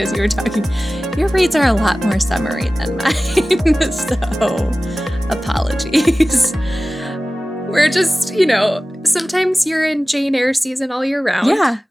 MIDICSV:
0, 0, Header, 1, 5, 480
1, 0, Start_track
1, 0, Tempo, 491803
1, 624, Time_signature, 4, 2, 24, 8
1, 11452, End_track
2, 0, Start_track
2, 0, Title_t, "Kalimba"
2, 0, Program_c, 0, 108
2, 150, Note_on_c, 0, 58, 78
2, 276, Note_off_c, 0, 58, 0
2, 389, Note_on_c, 0, 68, 76
2, 516, Note_off_c, 0, 68, 0
2, 531, Note_on_c, 0, 58, 72
2, 621, Note_off_c, 0, 58, 0
2, 770, Note_on_c, 0, 63, 70
2, 856, Note_off_c, 0, 63, 0
2, 1010, Note_on_c, 0, 68, 70
2, 1100, Note_off_c, 0, 68, 0
2, 1108, Note_on_c, 0, 58, 81
2, 1235, Note_off_c, 0, 58, 0
2, 1493, Note_on_c, 0, 58, 70
2, 1582, Note_off_c, 0, 58, 0
2, 1586, Note_on_c, 0, 63, 98
2, 1663, Note_off_c, 0, 63, 0
2, 1826, Note_on_c, 0, 63, 74
2, 1903, Note_off_c, 0, 63, 0
2, 2066, Note_on_c, 0, 58, 79
2, 2195, Note_off_c, 0, 58, 0
2, 2450, Note_on_c, 0, 58, 69
2, 2540, Note_off_c, 0, 58, 0
2, 2547, Note_on_c, 0, 63, 75
2, 2675, Note_off_c, 0, 63, 0
2, 2691, Note_on_c, 0, 63, 69
2, 2776, Note_off_c, 0, 63, 0
2, 2788, Note_on_c, 0, 70, 68
2, 2923, Note_off_c, 0, 70, 0
2, 3172, Note_on_c, 0, 63, 70
2, 3261, Note_off_c, 0, 63, 0
2, 3413, Note_on_c, 0, 58, 70
2, 3502, Note_off_c, 0, 58, 0
2, 3507, Note_on_c, 0, 75, 100
2, 3583, Note_off_c, 0, 75, 0
2, 3650, Note_on_c, 0, 63, 71
2, 3735, Note_off_c, 0, 63, 0
2, 3747, Note_on_c, 0, 63, 71
2, 3882, Note_off_c, 0, 63, 0
2, 3986, Note_on_c, 0, 58, 79
2, 4115, Note_off_c, 0, 58, 0
2, 4227, Note_on_c, 0, 68, 75
2, 4355, Note_off_c, 0, 68, 0
2, 4371, Note_on_c, 0, 58, 72
2, 4461, Note_off_c, 0, 58, 0
2, 4609, Note_on_c, 0, 63, 73
2, 4695, Note_off_c, 0, 63, 0
2, 4850, Note_on_c, 0, 68, 69
2, 4940, Note_off_c, 0, 68, 0
2, 4946, Note_on_c, 0, 58, 78
2, 5075, Note_off_c, 0, 58, 0
2, 5329, Note_on_c, 0, 58, 72
2, 5420, Note_off_c, 0, 58, 0
2, 5425, Note_on_c, 0, 63, 96
2, 5502, Note_off_c, 0, 63, 0
2, 5663, Note_on_c, 0, 63, 72
2, 5741, Note_off_c, 0, 63, 0
2, 5905, Note_on_c, 0, 58, 76
2, 6034, Note_off_c, 0, 58, 0
2, 6284, Note_on_c, 0, 58, 68
2, 6377, Note_off_c, 0, 58, 0
2, 6382, Note_on_c, 0, 63, 82
2, 6606, Note_off_c, 0, 63, 0
2, 11452, End_track
3, 0, Start_track
3, 0, Title_t, "Synth keys"
3, 0, Program_c, 1, 88
3, 48, Note_on_c, 1, 53, 88
3, 48, Note_on_c, 1, 72, 93
3, 49, Note_on_c, 1, 61, 77
3, 132, Note_off_c, 1, 53, 0
3, 132, Note_off_c, 1, 61, 0
3, 132, Note_off_c, 1, 72, 0
3, 383, Note_on_c, 1, 53, 74
3, 383, Note_on_c, 1, 61, 67
3, 384, Note_on_c, 1, 72, 80
3, 600, Note_off_c, 1, 53, 0
3, 601, Note_off_c, 1, 61, 0
3, 601, Note_off_c, 1, 72, 0
3, 622, Note_on_c, 1, 53, 79
3, 622, Note_on_c, 1, 61, 76
3, 622, Note_on_c, 1, 72, 92
3, 972, Note_off_c, 1, 53, 0
3, 972, Note_off_c, 1, 61, 0
3, 972, Note_off_c, 1, 72, 0
3, 1006, Note_on_c, 1, 61, 81
3, 1006, Note_on_c, 1, 73, 99
3, 1007, Note_on_c, 1, 53, 90
3, 1320, Note_off_c, 1, 53, 0
3, 1320, Note_off_c, 1, 61, 0
3, 1320, Note_off_c, 1, 73, 0
3, 1340, Note_on_c, 1, 53, 76
3, 1340, Note_on_c, 1, 61, 73
3, 1341, Note_on_c, 1, 70, 87
3, 1420, Note_off_c, 1, 53, 0
3, 1420, Note_off_c, 1, 61, 0
3, 1421, Note_off_c, 1, 70, 0
3, 1726, Note_on_c, 1, 53, 86
3, 1726, Note_on_c, 1, 73, 97
3, 1727, Note_on_c, 1, 61, 80
3, 1810, Note_off_c, 1, 53, 0
3, 1810, Note_off_c, 1, 73, 0
3, 1811, Note_off_c, 1, 61, 0
3, 1966, Note_on_c, 1, 53, 81
3, 1966, Note_on_c, 1, 61, 77
3, 1966, Note_on_c, 1, 72, 95
3, 2050, Note_off_c, 1, 53, 0
3, 2050, Note_off_c, 1, 61, 0
3, 2051, Note_off_c, 1, 72, 0
3, 2302, Note_on_c, 1, 53, 71
3, 2302, Note_on_c, 1, 61, 67
3, 2302, Note_on_c, 1, 72, 80
3, 2520, Note_off_c, 1, 53, 0
3, 2520, Note_off_c, 1, 61, 0
3, 2520, Note_off_c, 1, 72, 0
3, 2542, Note_on_c, 1, 53, 81
3, 2542, Note_on_c, 1, 61, 75
3, 2543, Note_on_c, 1, 72, 89
3, 2892, Note_off_c, 1, 53, 0
3, 2892, Note_off_c, 1, 61, 0
3, 2893, Note_off_c, 1, 72, 0
3, 2928, Note_on_c, 1, 53, 85
3, 2928, Note_on_c, 1, 61, 80
3, 2928, Note_on_c, 1, 73, 96
3, 3241, Note_off_c, 1, 53, 0
3, 3241, Note_off_c, 1, 61, 0
3, 3241, Note_off_c, 1, 73, 0
3, 3262, Note_on_c, 1, 61, 67
3, 3262, Note_on_c, 1, 70, 81
3, 3263, Note_on_c, 1, 53, 73
3, 3341, Note_off_c, 1, 61, 0
3, 3341, Note_off_c, 1, 70, 0
3, 3342, Note_off_c, 1, 53, 0
3, 3646, Note_on_c, 1, 53, 87
3, 3646, Note_on_c, 1, 61, 77
3, 3646, Note_on_c, 1, 73, 92
3, 3730, Note_off_c, 1, 61, 0
3, 3731, Note_off_c, 1, 53, 0
3, 3731, Note_off_c, 1, 73, 0
3, 3888, Note_on_c, 1, 53, 84
3, 3888, Note_on_c, 1, 61, 81
3, 3888, Note_on_c, 1, 72, 93
3, 3972, Note_off_c, 1, 53, 0
3, 3972, Note_off_c, 1, 61, 0
3, 3972, Note_off_c, 1, 72, 0
3, 4223, Note_on_c, 1, 53, 71
3, 4223, Note_on_c, 1, 61, 65
3, 4223, Note_on_c, 1, 72, 82
3, 4440, Note_off_c, 1, 53, 0
3, 4440, Note_off_c, 1, 61, 0
3, 4440, Note_off_c, 1, 72, 0
3, 4464, Note_on_c, 1, 53, 80
3, 4464, Note_on_c, 1, 61, 72
3, 4464, Note_on_c, 1, 72, 86
3, 4813, Note_off_c, 1, 53, 0
3, 4813, Note_off_c, 1, 61, 0
3, 4814, Note_off_c, 1, 72, 0
3, 4849, Note_on_c, 1, 53, 86
3, 4849, Note_on_c, 1, 61, 80
3, 4849, Note_on_c, 1, 73, 97
3, 5161, Note_off_c, 1, 61, 0
3, 5162, Note_off_c, 1, 53, 0
3, 5162, Note_off_c, 1, 73, 0
3, 5183, Note_on_c, 1, 53, 73
3, 5183, Note_on_c, 1, 61, 67
3, 5183, Note_on_c, 1, 70, 82
3, 5262, Note_off_c, 1, 53, 0
3, 5262, Note_off_c, 1, 61, 0
3, 5262, Note_off_c, 1, 70, 0
3, 5568, Note_on_c, 1, 61, 78
3, 5569, Note_on_c, 1, 53, 86
3, 5569, Note_on_c, 1, 73, 96
3, 5652, Note_off_c, 1, 53, 0
3, 5652, Note_off_c, 1, 61, 0
3, 5652, Note_off_c, 1, 73, 0
3, 5807, Note_on_c, 1, 53, 85
3, 5807, Note_on_c, 1, 61, 76
3, 5807, Note_on_c, 1, 72, 93
3, 5891, Note_off_c, 1, 53, 0
3, 5891, Note_off_c, 1, 61, 0
3, 5891, Note_off_c, 1, 72, 0
3, 6142, Note_on_c, 1, 53, 68
3, 6143, Note_on_c, 1, 61, 66
3, 6143, Note_on_c, 1, 72, 77
3, 6360, Note_off_c, 1, 53, 0
3, 6360, Note_off_c, 1, 61, 0
3, 6360, Note_off_c, 1, 72, 0
3, 6381, Note_on_c, 1, 54, 78
3, 6381, Note_on_c, 1, 63, 74
3, 6381, Note_on_c, 1, 73, 89
3, 9975, Note_off_c, 1, 54, 0
3, 9975, Note_off_c, 1, 63, 0
3, 9975, Note_off_c, 1, 73, 0
3, 11452, End_track
4, 0, Start_track
4, 0, Title_t, "Analog synth pad"
4, 0, Program_c, 2, 89
4, 0, Note_on_c, 2, 53, 73
4, 0, Note_on_c, 2, 56, 78
4, 0, Note_on_c, 2, 61, 77
4, 0, Note_on_c, 2, 65, 90
4, 2505, Note_off_c, 2, 61, 0
4, 6344, Note_off_c, 2, 53, 0
4, 6344, Note_off_c, 2, 65, 0
4, 6345, Note_off_c, 2, 56, 0
4, 6384, Note_on_c, 2, 54, 73
4, 6385, Note_on_c, 2, 49, 78
4, 6385, Note_on_c, 2, 63, 78
4, 6386, Note_on_c, 2, 58, 72
4, 6386, Note_on_c, 2, 66, 88
4, 9978, Note_off_c, 2, 54, 0
4, 9979, Note_off_c, 2, 63, 0
4, 9980, Note_off_c, 2, 49, 0
4, 9980, Note_off_c, 2, 58, 0
4, 9980, Note_off_c, 2, 66, 0
4, 11452, End_track
5, 0, Start_track
5, 0, Title_t, "Drums"
5, 53, Note_on_c, 9, 82, 52
5, 144, Note_on_c, 9, 37, 101
5, 145, Note_on_c, 9, 36, 115
5, 149, Note_off_c, 9, 82, 0
5, 149, Note_on_c, 9, 82, 89
5, 241, Note_off_c, 9, 37, 0
5, 243, Note_off_c, 9, 36, 0
5, 246, Note_off_c, 9, 82, 0
5, 292, Note_on_c, 9, 82, 52
5, 388, Note_off_c, 9, 82, 0
5, 388, Note_on_c, 9, 82, 83
5, 486, Note_off_c, 9, 82, 0
5, 528, Note_on_c, 9, 37, 58
5, 533, Note_on_c, 9, 82, 52
5, 625, Note_off_c, 9, 37, 0
5, 625, Note_on_c, 9, 36, 106
5, 628, Note_off_c, 9, 82, 0
5, 628, Note_on_c, 9, 82, 85
5, 723, Note_off_c, 9, 36, 0
5, 726, Note_off_c, 9, 82, 0
5, 773, Note_on_c, 9, 82, 48
5, 869, Note_off_c, 9, 82, 0
5, 869, Note_on_c, 9, 82, 47
5, 966, Note_off_c, 9, 82, 0
5, 1012, Note_on_c, 9, 82, 92
5, 1102, Note_on_c, 9, 37, 97
5, 1105, Note_on_c, 9, 36, 109
5, 1107, Note_off_c, 9, 82, 0
5, 1107, Note_on_c, 9, 82, 48
5, 1199, Note_off_c, 9, 37, 0
5, 1202, Note_off_c, 9, 36, 0
5, 1205, Note_off_c, 9, 82, 0
5, 1250, Note_on_c, 9, 82, 85
5, 1346, Note_off_c, 9, 82, 0
5, 1346, Note_on_c, 9, 82, 84
5, 1444, Note_off_c, 9, 82, 0
5, 1490, Note_on_c, 9, 82, 48
5, 1585, Note_on_c, 9, 36, 103
5, 1587, Note_off_c, 9, 82, 0
5, 1587, Note_on_c, 9, 82, 48
5, 1682, Note_off_c, 9, 36, 0
5, 1684, Note_off_c, 9, 82, 0
5, 1730, Note_on_c, 9, 82, 47
5, 1827, Note_off_c, 9, 82, 0
5, 1827, Note_on_c, 9, 82, 49
5, 1925, Note_off_c, 9, 82, 0
5, 1973, Note_on_c, 9, 82, 49
5, 2064, Note_on_c, 9, 37, 92
5, 2065, Note_on_c, 9, 36, 108
5, 2069, Note_off_c, 9, 82, 0
5, 2069, Note_on_c, 9, 82, 85
5, 2161, Note_off_c, 9, 37, 0
5, 2163, Note_off_c, 9, 36, 0
5, 2167, Note_off_c, 9, 82, 0
5, 2212, Note_on_c, 9, 82, 50
5, 2308, Note_off_c, 9, 82, 0
5, 2308, Note_on_c, 9, 82, 77
5, 2406, Note_off_c, 9, 82, 0
5, 2447, Note_on_c, 9, 37, 55
5, 2453, Note_on_c, 9, 82, 49
5, 2545, Note_off_c, 9, 37, 0
5, 2546, Note_on_c, 9, 36, 99
5, 2548, Note_off_c, 9, 82, 0
5, 2548, Note_on_c, 9, 82, 82
5, 2643, Note_off_c, 9, 36, 0
5, 2646, Note_off_c, 9, 82, 0
5, 2692, Note_on_c, 9, 82, 49
5, 2787, Note_off_c, 9, 82, 0
5, 2787, Note_on_c, 9, 82, 46
5, 2884, Note_off_c, 9, 82, 0
5, 2931, Note_on_c, 9, 82, 85
5, 3022, Note_on_c, 9, 37, 102
5, 3026, Note_on_c, 9, 36, 107
5, 3028, Note_off_c, 9, 82, 0
5, 3028, Note_on_c, 9, 82, 49
5, 3120, Note_off_c, 9, 37, 0
5, 3123, Note_off_c, 9, 36, 0
5, 3125, Note_off_c, 9, 82, 0
5, 3171, Note_on_c, 9, 82, 86
5, 3267, Note_off_c, 9, 82, 0
5, 3267, Note_on_c, 9, 82, 83
5, 3365, Note_off_c, 9, 82, 0
5, 3411, Note_on_c, 9, 82, 46
5, 3506, Note_on_c, 9, 36, 103
5, 3508, Note_off_c, 9, 82, 0
5, 3508, Note_on_c, 9, 82, 47
5, 3603, Note_off_c, 9, 36, 0
5, 3605, Note_off_c, 9, 82, 0
5, 3652, Note_on_c, 9, 82, 47
5, 3749, Note_off_c, 9, 82, 0
5, 3749, Note_on_c, 9, 82, 47
5, 3846, Note_off_c, 9, 82, 0
5, 3894, Note_on_c, 9, 82, 48
5, 3985, Note_on_c, 9, 37, 99
5, 3986, Note_on_c, 9, 36, 109
5, 3990, Note_off_c, 9, 82, 0
5, 3990, Note_on_c, 9, 82, 86
5, 4083, Note_off_c, 9, 37, 0
5, 4084, Note_off_c, 9, 36, 0
5, 4088, Note_off_c, 9, 82, 0
5, 4134, Note_on_c, 9, 82, 47
5, 4229, Note_off_c, 9, 82, 0
5, 4229, Note_on_c, 9, 82, 81
5, 4327, Note_off_c, 9, 82, 0
5, 4369, Note_on_c, 9, 37, 60
5, 4374, Note_on_c, 9, 82, 47
5, 4466, Note_on_c, 9, 36, 101
5, 4467, Note_off_c, 9, 37, 0
5, 4471, Note_off_c, 9, 82, 0
5, 4471, Note_on_c, 9, 82, 82
5, 4563, Note_off_c, 9, 36, 0
5, 4568, Note_off_c, 9, 82, 0
5, 4614, Note_on_c, 9, 82, 47
5, 4709, Note_off_c, 9, 82, 0
5, 4709, Note_on_c, 9, 82, 45
5, 4807, Note_off_c, 9, 82, 0
5, 4852, Note_on_c, 9, 82, 88
5, 4945, Note_on_c, 9, 37, 102
5, 4946, Note_on_c, 9, 36, 103
5, 4950, Note_off_c, 9, 82, 0
5, 4950, Note_on_c, 9, 82, 48
5, 5042, Note_off_c, 9, 37, 0
5, 5043, Note_off_c, 9, 36, 0
5, 5047, Note_off_c, 9, 82, 0
5, 5093, Note_on_c, 9, 82, 85
5, 5188, Note_off_c, 9, 82, 0
5, 5188, Note_on_c, 9, 82, 84
5, 5286, Note_off_c, 9, 82, 0
5, 5330, Note_on_c, 9, 36, 58
5, 5334, Note_on_c, 9, 82, 49
5, 5426, Note_off_c, 9, 36, 0
5, 5426, Note_on_c, 9, 36, 102
5, 5429, Note_off_c, 9, 82, 0
5, 5429, Note_on_c, 9, 82, 49
5, 5523, Note_off_c, 9, 36, 0
5, 5526, Note_off_c, 9, 82, 0
5, 5573, Note_on_c, 9, 82, 47
5, 5669, Note_off_c, 9, 82, 0
5, 5669, Note_on_c, 9, 82, 46
5, 5767, Note_off_c, 9, 82, 0
5, 5813, Note_on_c, 9, 82, 48
5, 5903, Note_on_c, 9, 37, 98
5, 5905, Note_on_c, 9, 36, 107
5, 5909, Note_off_c, 9, 82, 0
5, 5909, Note_on_c, 9, 82, 84
5, 6001, Note_off_c, 9, 37, 0
5, 6003, Note_off_c, 9, 36, 0
5, 6006, Note_off_c, 9, 82, 0
5, 6052, Note_on_c, 9, 82, 48
5, 6149, Note_off_c, 9, 82, 0
5, 6149, Note_on_c, 9, 82, 77
5, 6246, Note_off_c, 9, 82, 0
5, 6289, Note_on_c, 9, 37, 59
5, 6294, Note_on_c, 9, 82, 48
5, 6384, Note_on_c, 9, 36, 94
5, 6386, Note_off_c, 9, 37, 0
5, 6391, Note_off_c, 9, 82, 0
5, 6482, Note_off_c, 9, 36, 0
5, 11452, End_track
0, 0, End_of_file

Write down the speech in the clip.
as you were talking, your reads are a lot more summary than mine. so apologies. We're just, you know, sometimes you're in Jane Eyre season all year round. Yeah.